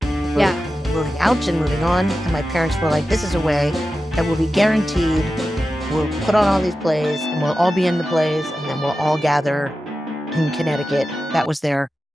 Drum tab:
HH |o-o-o-o-o-o-o-o-|o-o-o-o-o-o-o-o-|o-o-o-o-o-o-o-o-|o-o-o-o---------|
SD |----o-------o---|----o-------o---|----o-------o---|----o---oo-oo-oo|
BD |o-------o-------|o-o---o---o---o-|o-------o-------|o-o---o---------|

HH |----------------|----------------|----------------|
SD |----------------|----------------|----------------|
BD |----------------|----------------|----------------|